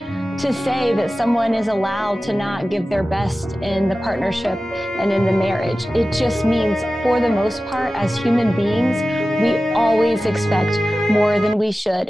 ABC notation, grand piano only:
X:1
M:6/8
L:1/16
Q:3/8=42
K:D#m
V:1 name="Grand piano"
F,, C, F c d b d c F C, F C, | D,, A,, F c e a e c F A,, F A,, | D,, A,, G c e a e c G A,, G A,, | F,, C, G c f a G,, D, G B f d' |]